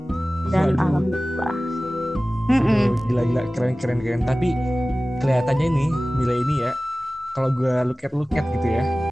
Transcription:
0.09 2.15 E2 medium
0.09 1.43 E2 medium
0.09 0.74 E6 medium
0.45 1.46 G3 soft
0.80 1.81 B3 soft
1.12 2.11 E3 medium
1.12 2.11 G4 medium
1.12 1.44 F#6 medium
1.47 2.15 G3 soft
1.47 2.17 E6 medium
1.82 2.16 B3 soft
2.15 3.48 A1 medium
2.15 3.87 A2 medium
2.15 3.53 C6 medium
2.50 4.17 A3 soft
2.85 4.17 C4 medium
3.18 4.17 E3 medium
3.18 5.92 E4 medium
3.53 3.87 G2 medium
3.88 4.22 A2 medium
4.20 4.86 B1 medium
4.20 4.86 B2 medium
4.20 5.25 F#5 medium
4.56 4.86 B3 soft
4.89 6.22 B1 medium
4.89 5.92 B2 medium
5.24 6.23 B3 soft
5.24 5.58 A5 medium
5.57 6.22 D#4 soft
5.57 5.90 B5 medium
5.90 6.22 D#3 medium
5.90 6.23 F#4 medium
5.90 7.92 E6 medium
8.30 9.10 E2 medium
8.30 8.98 E2 medium
8.30 9.10 E3 medium
8.30 9.10 G3 medium
8.30 9.10 B3 medium
8.30 9.10 G4 medium
8.30 9.10 G5 medium
8.99 muted steel-string acoustic guitar stroke medium

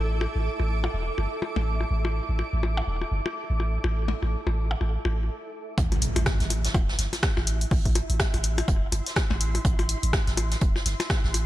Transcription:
0.00 0.27 A1 loud
0.00 5.29 E4 medium
0.00 5.29 A4 medium
0.00 5.32 A4 medium
0.00 5.29 E5 medium
0.00 5.29 D6 medium
0.21 percussion blips medium
0.35 0.49 A1 medium
0.60 0.88 A1 loud
0.60 percussion blips soft
0.84 percussion blips medium
0.94 1.10 E1 medium
1.18 1.27 G1 loud
1.18 percussion blips soft
1.42 percussion blips medium
1.56 1.84 A1 loud
1.56 percussion blips medium
1.81 percussion blips soft
1.91 2.20 A1 loud
2.05 percussion blips medium
2.29 2.42 A1 medium
2.39 percussion blips soft
2.53 2.81 A1 loud
2.63 percussion blips medium
2.77 percussion blips medium
2.87 3.04 E1 medium
3.02 percussion blips soft
3.12 3.20 G1 loud
3.26 percussion blips medium
3.50 3.78 A1 loud
3.60 percussion blips soft
3.84 4.14 A1 loud
3.84 percussion blips medium
4.08 percussion blips medium
4.23 4.36 A1 medium
4.23 percussion blips soft
4.47 4.75 A1 loud
4.47 percussion blips medium
4.71 percussion blips medium
4.81 4.97 A1 medium
4.81 percussion blips soft
5.05 5.29 A1 medium
5.05 percussion blips medium
5.78 6.07 A1 loud
5.78 11.45 E4 medium
5.78 11.45 E5 medium
5.78 kick loud
5.78 closed hi-hat medium
5.78 percussion blips medium
5.78 impact medium
5.92 closed hi-hat soft
5.92 percussion blips soft
6.01 closed hi-hat medium
6.01 closed hi-hat loud
6.16 6.29 A1 medium
6.16 closed hi-hat medium
6.16 percussion blips medium
6.26 kick loud
6.26 cross-stick medium
6.26 snare loud
6.26 closed hi-hat medium
6.26 percussion blips soft
6.40 6.68 A1 loud
6.40 snare medium
6.40 closed hi-hat soft
6.50 closed hi-hat medium
6.50 percussion blips soft
6.65 snare medium
6.65 closed hi-hat medium
6.74 6.91 E1 medium
6.74 kick loud
6.74 closed hi-hat medium
6.74 percussion blips medium
6.89 snare medium
6.99 7.07 G1 loud
6.99 snare soft
6.99 closed hi-hat medium
6.99 closed hi-hat loud
7.13 snare medium
7.13 closed hi-hat medium
7.13 percussion blips soft
7.23 kick loud
7.23 cross-stick loud
7.23 snare loud
7.23 closed hi-hat medium
7.23 percussion blips medium
7.37 7.65 A1 loud
7.37 snare soft
7.37 percussion blips medium
7.47 closed hi-hat medium
7.47 closed hi-hat loud
7.54 11.45 C6 medium
7.61 closed hi-hat medium
7.71 8.01 A1 loud
7.71 kick loud
7.71 open hi-hat medium
7.71 percussion blips soft
7.85 kick medium
7.85 closed hi-hat soft
7.95 closed hi-hat medium
7.95 percussion blips medium
8.10 8.23 A1 medium
8.10 closed hi-hat medium
8.19 kick loud
8.19 cross-stick loud
8.19 snare loud
8.19 closed hi-hat medium
8.19 percussion blips medium
8.34 8.62 A1 loud
8.34 closed hi-hat soft
8.34 percussion blips soft
8.43 closed hi-hat medium
8.43 closed hi-hat loud
8.58 closed hi-hat medium
8.58 percussion blips medium
8.68 8.84 E1 medium
8.68 kick loud
8.68 closed hi-hat medium
8.68 percussion blips medium
8.92 9.01 G1 loud
8.92 closed hi-hat medium
8.92 percussion blips soft
9.06 snare soft
9.06 closed hi-hat medium
9.16 kick loud
9.16 cross-stick loud
9.16 snare loud
9.16 closed hi-hat medium
9.16 percussion blips soft
9.16 percussion blips medium
9.30 9.59 A1 loud
9.30 snare soft
9.30 percussion blips medium
9.41 closed hi-hat loud
9.41 closed hi-hat medium
9.55 closed hi-hat medium
9.55 percussion blips soft
9.65 9.94 A1 loud
9.65 kick loud
9.65 closed hi-hat loud
9.65 percussion blips medium
9.79 closed hi-hat soft
9.79 percussion blips medium
9.89 closed hi-hat loud
9.89 closed hi-hat medium
10.03 10.16 A1 medium
10.03 closed hi-hat medium
10.13 kick loud
10.13 cross-stick loud
10.13 snare loud
10.13 closed hi-hat medium
10.13 percussion blips medium
10.13 percussion blips soft
10.27 10.55 A1 loud
10.27 snare soft
10.27 closed hi-hat soft
10.37 closed hi-hat medium
10.37 closed hi-hat loud
10.37 percussion blips medium
10.51 snare medium
10.51 closed hi-hat medium
10.61 10.78 E1 medium
10.61 kick loud
10.61 closed hi-hat medium
10.61 percussion blips soft
10.76 snare medium
10.76 percussion blips soft
10.86 10.94 G1 loud
10.86 snare soft
10.86 closed hi-hat loud
10.86 closed hi-hat medium
11.00 snare medium
11.00 closed hi-hat medium
11.00 percussion blips medium
11.10 kick loud
11.10 cross-stick medium
11.10 snare loud
11.10 closed hi-hat medium
11.10 percussion blips medium
11.24 11.45 A1 loud
11.24 snare soft
11.34 closed hi-hat loud
11.34 closed hi-hat medium
11.34 percussion blips soft

